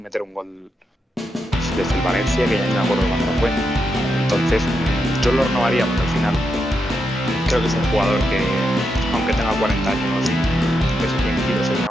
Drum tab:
CC |--------|x-x-x-x-|x-x-x-x-|x-x-x-x-|
SD |------oo|-o-o-o-o|-o-o-o-o|-o-o-o-o|
BD |--------|o-o-o---|o-o-o---|o-o-o---|

CC |x-x-x-x-|x-x-x-x-|x-x-x-x-|x-x-x-x-|
SD |-o-o-o-o|-o-o-o-o|-o-o-o-o|-o-o-o-o|
BD |o-o-o---|o-o-o---|o-o-o---|o-o-o---|